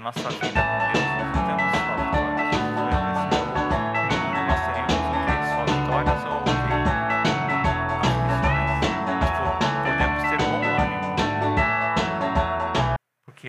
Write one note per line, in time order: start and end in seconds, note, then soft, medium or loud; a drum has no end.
0.16 snare medium
0.29 snare medium
0.41 0.46 F#5 medium
0.41 snare medium
0.55 0.94 A1 medium
0.55 1.31 A2 medium
0.55 0.78 A2 medium
0.55 0.78 E3 loud
0.55 0.70 C#5 loud
0.55 0.70 E5 medium
0.55 0.79 A5 loud
0.55 0.70 A5 loud
0.55 kick loud
0.55 closed hi-hat medium
0.79 0.94 A2 medium
0.79 0.94 E3 medium
0.79 0.89 C#5 medium
0.79 0.89 E5 medium
0.79 0.93 A5 medium
0.79 0.89 A5 loud
0.79 closed hi-hat medium
0.94 1.33 C#2 medium
0.94 1.17 A2 medium
0.94 1.18 E3 medium
0.94 1.17 F#3 medium
0.94 1.18 A3 medium
0.94 1.19 C#4 medium
0.94 1.10 C#5 medium
0.94 1.10 E5 medium
0.94 1.19 A5 loud
0.94 1.10 A5 medium
0.94 snare loud
0.94 closed hi-hat medium
1.18 1.33 A2 medium
1.18 1.34 F#3 medium
1.18 1.35 C#4 soft
1.18 1.34 E4 medium
1.18 1.28 C#5 medium
1.18 1.28 E5 medium
1.18 1.58 F#5 medium
1.18 1.28 A5 medium
1.18 closed hi-hat medium
1.33 2.11 E2 medium
1.33 1.72 F#2 medium
1.33 1.56 A2 medium
1.33 1.57 E3 medium
1.33 1.49 C#5 medium
1.33 1.49 E5 medium
1.33 1.49 A5 medium
1.33 kick loud
1.33 closed hi-hat medium
1.58 1.73 A2 medium
1.58 1.73 E3 medium
1.58 1.67 C#5 medium
1.58 1.68 E5 medium
1.58 2.15 E5 loud
1.58 1.68 A5 medium
1.58 closed hi-hat medium
1.73 1.96 E2 medium
1.73 1.96 A2 medium
1.73 1.97 E3 medium
1.73 1.96 F#3 medium
1.73 1.97 A3 medium
1.73 1.98 C#4 medium
1.73 1.96 E4 medium
1.73 1.88 C#5 medium
1.73 1.88 E5 medium
1.73 1.88 A5 medium
1.73 snare loud
1.73 closed hi-hat medium
1.97 2.12 A2 medium
1.97 2.12 F#3 medium
1.97 2.13 C#4 soft
1.97 2.12 E4 medium
1.97 2.07 C#5 medium
1.97 2.07 E5 medium
1.97 2.07 A5 medium
1.97 muted upright bass stroke soft
1.97 kick medium
1.97 closed hi-hat medium
2.12 2.51 D2 medium
2.12 2.35 D3 medium
2.12 2.51 D3 loud
2.12 2.35 A3 loud
2.12 2.27 D5 medium
2.12 2.36 D5 medium
2.12 2.28 F#5 medium
2.12 2.28 A5 loud
2.12 kick loud
2.12 closed hi-hat medium
2.36 2.51 D3 medium
2.36 2.52 A3 medium
2.36 2.46 D5 medium
2.36 2.54 E5 medium
2.36 2.46 F#5 medium
2.36 2.46 A5 loud
2.36 closed hi-hat medium
2.52 2.91 A2 medium
2.52 2.75 D3 medium
2.52 2.76 A3 medium
2.52 2.75 B3 medium
2.52 2.76 D4 medium
2.52 2.75 F#4 medium
2.52 2.67 D5 medium
2.52 2.67 F#5 medium
2.52 3.32 F#5 medium
2.52 2.67 A5 medium
2.52 snare loud
2.52 closed hi-hat medium
2.76 2.91 D3 medium
2.76 2.91 B3 medium
2.76 2.92 D4 soft
2.76 2.91 F#4 medium
2.76 2.86 D5 medium
2.76 2.86 F#5 medium
2.76 2.86 A5 medium
2.76 closed hi-hat medium
2.91 3.30 F#2 medium
2.91 3.68 A2 medium
2.91 3.14 D3 medium
2.91 3.15 A3 medium
2.91 3.06 D5 medium
2.91 3.07 F#5 medium
2.91 3.07 A5 medium
2.91 kick loud
2.91 closed hi-hat medium
3.15 3.30 D3 medium
3.15 3.30 A3 medium
3.15 3.25 D5 medium
3.15 3.25 F#5 medium
3.15 3.25 A5 medium
3.15 closed hi-hat medium
3.30 3.69 D2 medium
3.30 3.54 D3 medium
3.30 3.53 D3 medium
3.30 3.54 A3 medium
3.30 3.54 B3 medium
3.30 3.55 D4 medium
3.30 3.53 F#4 medium
3.30 3.46 D5 loud
3.30 3.46 F#5 loud
3.30 3.46 A5 loud
3.30 snare loud
3.30 closed hi-hat medium
3.54 3.70 D3 medium
3.54 3.70 B3 medium
3.54 3.71 D4 soft
3.54 3.70 F#4 medium
3.54 3.96 C#5 medium
3.54 3.65 D5 medium
3.54 3.64 F#5 medium
3.54 3.65 A5 loud
3.54 kick medium
3.54 snare soft
3.54 closed hi-hat medium
3.70 4.46 A2 medium
3.70 4.09 A2 medium
3.70 4.07 A2 medium
3.70 4.08 E3 loud
3.70 3.85 C#5 loud
3.70 3.85 E5 medium
3.70 3.85 A5 loud
3.70 kick loud
3.70 closed hi-hat medium
3.95 4.04 C#5 medium
3.95 4.09 E5 medium
3.95 4.04 E5 medium
3.95 4.04 A5 medium
3.95 closed hi-hat medium
4.09 4.48 F#2 medium
4.09 4.32 A2 medium
4.09 4.33 E3 medium
4.09 4.33 F#3 medium
4.09 4.33 A3 medium
4.09 4.34 C#4 medium
4.09 4.32 E4 medium
4.09 4.24 C#5 medium
4.09 4.25 E5 medium
4.09 4.33 F#5 loud
4.09 4.25 A5 medium
4.09 snare loud
4.09 closed hi-hat medium
4.33 4.48 A2 medium
4.33 4.49 F#3 medium
4.33 4.49 C#4 soft
4.33 4.48 E4 medium
4.33 4.43 C#5 medium
4.33 4.49 E5 loud
4.33 4.43 E5 medium
4.33 4.43 A5 medium
4.33 closed hi-hat medium
4.48 5.25 E2 medium
4.48 4.87 E2 medium
4.48 4.86 A2 medium
4.48 4.86 F#3 medium
4.48 5.24 C#5 medium
4.48 4.64 C#5 medium
4.48 4.64 E5 medium
4.48 4.64 A5 loud
4.48 kick loud
4.48 snare soft
4.48 closed hi-hat medium
4.73 4.83 C#5 medium
4.73 4.83 E5 medium
4.73 4.83 A5 medium
4.73 closed hi-hat medium
4.88 5.27 D#2 medium
4.88 5.11 A2 medium
4.88 5.12 E3 medium
4.88 5.11 E3 medium
4.88 5.12 A3 medium
4.88 5.13 C#4 medium
4.88 5.11 E4 medium
4.88 5.03 C#5 medium
4.88 5.03 E5 medium
4.88 5.03 F#5 medium
4.88 snare loud
4.88 closed hi-hat medium
5.12 5.27 A2 medium
5.12 5.27 E3 medium
5.12 5.28 C#4 soft
5.12 5.27 E4 medium
5.12 5.22 C#5 medium
5.12 5.22 E5 medium
5.12 5.22 A5 loud
5.12 closed hi-hat medium
5.27 5.66 D2 loud
5.27 5.64 D3 medium
5.27 5.65 D3 medium
5.27 5.65 A3 medium
5.27 5.87 D5 medium
5.27 5.43 D5 loud
5.27 5.43 F#5 medium
5.27 5.43 A5 loud
5.27 kick loud
5.27 closed hi-hat medium
5.52 5.61 D5 medium
5.52 5.61 F#5 medium
5.52 5.61 A5 medium
5.52 closed hi-hat medium
5.67 6.06 C#2 loud
5.67 5.90 D3 medium
5.67 5.89 D3 medium
5.67 5.90 A3 medium
5.67 5.89 B3 medium
5.67 5.91 D4 medium
5.67 5.89 F#4 medium
5.67 5.82 D5 medium
5.67 5.82 F#5 medium
5.67 5.82 A5 medium
5.67 snare loud
5.67 closed hi-hat medium
5.91 6.05 D3 medium
5.91 6.06 B3 loud
5.91 6.07 D4 soft
5.91 6.06 F#4 medium
5.91 6.00 D5 medium
5.91 6.00 F#5 medium
5.91 6.01 A5 medium
5.91 closed hi-hat medium
6.06 6.45 D2 medium
6.06 6.82 A2 medium
6.06 6.43 D3 medium
6.06 6.43 B3 medium
6.06 6.21 D5 loud
6.06 6.21 F#5 loud
6.06 6.21 A5 loud
6.06 kick loud
6.06 closed hi-hat medium
6.30 6.40 D5 medium
6.30 6.40 F#5 medium
6.30 6.40 A5 medium
6.30 closed hi-hat medium
6.45 6.84 B1 medium
6.45 6.69 D3 medium
6.45 6.68 D3 medium
6.45 6.69 A3 medium
6.45 6.68 A3 medium
6.45 6.70 D4 medium
6.45 6.68 F#4 medium
6.45 6.61 D5 medium
6.45 6.61 F#5 medium
6.45 6.61 A5 medium
6.45 snare loud
6.45 closed hi-hat medium
6.69 6.84 D3 medium
6.69 6.84 A3 medium
6.69 6.86 D4 soft
6.69 6.84 F#4 medium
6.69 7.11 C#5 medium
6.69 6.79 D5 medium
6.69 6.80 F#5 medium
6.69 6.80 A5 medium
6.69 closed hi-hat medium
6.85 7.24 A1 medium
6.85 7.61 A2 loud
6.85 7.22 A2 medium
6.85 7.22 E3 medium
6.85 7.00 C#5 medium
6.85 7.00 E5 medium
6.85 7.00 A5 loud
6.85 kick loud
6.85 closed hi-hat medium
7.10 7.19 C#5 medium
7.10 7.25 E5 medium
7.10 7.19 E5 medium
7.10 7.19 A5 medium
7.10 closed hi-hat medium
7.24 7.63 F#1 medium
7.24 7.47 A2 medium
7.24 7.48 E3 medium
7.24 7.47 F#3 medium
7.24 7.48 A3 medium
7.24 7.49 C#4 medium
7.24 7.47 E4 loud
7.24 7.40 C#5 medium
7.24 7.40 E5 medium
7.24 7.47 F#5 loud
7.24 7.40 A5 medium
7.24 snare loud
7.24 closed hi-hat medium
7.48 7.63 A2 medium
7.48 7.63 F#3 medium
7.48 7.64 C#4 soft
7.48 7.63 E4 medium
7.48 7.58 C#5 medium
7.48 7.63 E5 medium
7.48 7.58 E5 medium
7.48 7.59 A5 medium
7.48 closed hi-hat medium
7.64 8.02 E1 medium
7.64 8.40 E2 medium
7.64 8.01 A2 medium
7.64 8.01 F#3 medium
7.64 8.45 C#5 loud
7.64 7.79 C#5 medium
7.64 7.79 E5 medium
7.64 7.79 A5 loud
7.64 kick loud
7.64 snare soft
7.64 closed hi-hat medium
7.89 7.98 C#5 medium
7.89 7.98 E5 medium
7.89 7.98 A5 medium
7.89 closed hi-hat medium
8.03 8.42 B1 loud
8.03 8.25 A2 medium
8.03 8.26 E3 medium
8.03 8.26 A3 medium
8.03 8.27 C#4 medium
8.03 8.26 E4 loud
8.03 8.18 C#5 medium
8.03 8.18 E5 medium
8.03 8.18 A5 medium
8.03 snare loud
8.03 closed hi-hat medium
8.27 8.42 A2 medium
8.27 8.42 E3 medium
8.27 8.43 C#4 medium
8.27 8.42 E4 medium
8.27 8.37 C#5 medium
8.27 8.37 E5 medium
8.27 8.37 A5 medium
8.27 closed hi-hat medium
8.42 8.81 C#2 medium
8.42 9.18 A2 loud
8.42 8.79 A2 medium
8.42 8.80 E3 medium
8.42 8.57 C#5 medium
8.42 8.58 E5 medium
8.42 9.03 E5 medium
8.42 8.58 A5 loud
8.42 kick loud
8.42 closed hi-hat medium
8.67 8.76 C#5 medium
8.67 8.76 E5 medium
8.67 8.76 A5 medium
8.67 closed hi-hat medium
8.82 9.20 F#2 medium
8.82 9.04 A2 medium
8.82 9.05 E3 medium
8.82 9.05 F#3 medium
8.82 9.06 A3 loud
8.82 9.06 C#4 loud
8.82 9.06 E4 loud
8.82 8.96 C#5 medium
8.82 8.97 E5 medium
8.82 8.97 F#5 medium
8.82 snare loud
8.82 closed hi-hat medium
9.06 9.20 A2 medium
9.06 9.21 F#3 medium
9.06 9.22 C#4 soft
9.06 9.21 E4 medium
9.06 9.15 C#5 medium
9.06 9.15 E5 medium
9.06 9.16 G#5 medium
9.06 closed hi-hat medium
9.21 9.59 E2 medium
9.21 9.97 E2 medium
9.21 9.58 A2 medium
9.21 9.58 F#3 medium
9.21 9.36 C#5 loud
9.21 9.36 E5 medium
9.21 9.36 G#5 loud
9.21 kick loud
9.21 snare soft
9.21 closed hi-hat medium
9.45 9.55 C#5 medium
9.45 9.55 E5 medium
9.45 9.55 A5 medium
9.45 kick medium
9.45 closed hi-hat medium
9.60 9.99 C#2 medium
9.60 9.83 A2 medium
9.60 9.84 E3 medium
9.60 9.83 E3 medium
9.60 9.84 A3 medium
9.60 9.85 C#4 medium
9.60 9.84 E4 loud
9.60 9.75 C#5 medium
9.60 9.75 E5 medium
9.60 9.75 A5 loud
9.60 snare loud
9.60 closed hi-hat medium
9.85 9.99 A2 medium
9.85 9.99 E3 medium
9.85 10.01 C#4 soft
9.85 10.00 E4 medium
9.85 9.94 C#5 medium
9.85 10.23 D5 loud
9.85 9.94 E5 medium
9.85 9.94 A5 medium
9.85 closed hi-hat medium
10.00 10.38 D2 medium
10.00 10.37 D3 medium
10.00 10.38 D3 loud
10.00 10.37 A3 loud
10.00 10.14 D5 medium
10.00 10.15 F#5 medium
10.00 10.15 A5 loud
10.00 kick loud
10.00 closed hi-hat medium
10.24 10.33 D5 medium
10.24 10.38 E5 medium
10.24 10.33 F#5 medium
10.24 10.33 A5 medium
10.24 closed hi-hat medium
10.38 10.77 A2 medium
10.38 10.61 D3 medium
10.38 10.63 D3 medium
10.38 10.63 A3 medium
10.38 10.61 B3 medium
10.38 10.63 D4 loud
10.38 10.62 F#4 medium
10.38 10.54 D5 medium
10.38 10.61 F#5 loud
10.38 10.54 F#5 medium
10.38 10.54 A5 medium
10.38 snare loud
10.38 closed hi-hat medium
10.62 10.77 D3 medium
10.62 10.78 B3 medium
10.62 10.79 D4 soft
10.62 10.78 F#4 medium
10.62 10.73 D5 medium
10.62 10.77 E5 medium
10.62 10.73 F#5 medium
10.62 10.73 A5 medium
10.62 closed hi-hat medium
10.77 11.17 F#2 medium
10.77 11.54 A2 medium
10.77 11.15 D3 medium
10.77 11.16 B3 medium
10.77 11.57 D5 medium
10.77 10.93 D5 medium
10.77 10.93 F#5 medium
10.77 10.93 A5 loud
10.77 kick loud
10.77 closed hi-hat medium
11.02 11.12 D5 medium
11.02 11.12 F#5 medium
11.02 11.12 B5 medium
11.02 closed hi-hat medium
11.17 11.56 G#2 medium
11.17 11.41 D3 medium
11.17 11.40 D3 medium
11.17 11.41 A3 medium
11.17 11.41 D4 medium
11.17 11.39 F#4 medium
11.17 11.32 D5 medium
11.17 11.33 F#5 medium
11.17 11.33 A5 medium
11.17 snare loud
11.17 closed hi-hat medium
11.40 11.56 D3 medium
11.40 11.56 A3 medium
11.40 11.57 D4 medium
11.40 11.56 F#4 medium
11.40 11.51 D5 medium
11.40 11.51 F#5 medium
11.40 11.51 A5 loud
11.40 closed hi-hat medium
11.56 11.95 A2 medium
11.56 12.33 A2 loud
11.56 11.94 A2 medium
11.56 11.94 E3 loud
11.56 11.72 C#5 medium
11.56 11.72 E5 medium
11.56 12.17 E5 medium
11.56 11.72 A5 loud
11.56 kick loud
11.56 closed hi-hat medium
11.81 11.90 C#5 medium
11.81 11.90 E5 medium
11.81 11.91 B5 medium
11.81 closed hi-hat medium
11.96 12.35 F#2 medium
11.96 12.19 A2 medium
11.96 12.20 E3 medium
11.96 12.19 F#3 medium
11.96 12.20 A3 loud
11.96 12.20 C#4 medium
11.96 12.19 E4 loud
11.96 12.11 C#5 medium
11.96 12.11 E5 medium
11.96 12.11 A5 medium
11.96 snare loud
11.96 closed hi-hat medium
12.20 12.35 A2 medium
12.20 12.35 F#3 medium
12.20 12.36 C#4 medium
12.20 12.35 E4 medium
12.20 12.30 C#5 medium
12.20 12.30 E5 medium
12.20 12.30 A5 medium
12.20 closed hi-hat medium
12.35 12.74 E2 medium
12.35 12.96 E2 medium
12.35 12.73 A2 medium
12.35 12.73 F#3 loud
12.35 12.50 C#5 loud
12.35 12.51 E5 loud
12.35 12.51 A5 loud
12.35 kick loud
12.35 closed hi-hat medium
12.59 12.69 C#5 medium
12.59 12.69 E5 medium
12.59 12.69 A5 medium
12.59 closed hi-hat medium
12.74 12.96 B1 loud
12.74 12.96 A2 medium
12.74 12.96 E3 medium
12.74 12.96 E3 loud
12.74 12.96 A3 medium
12.74 12.96 C#4 medium
12.74 12.96 E4 loud
12.74 12.90 C#5 medium
12.74 12.90 E5 medium
12.74 12.90 A5 medium
12.74 snare loud
12.74 closed hi-hat medium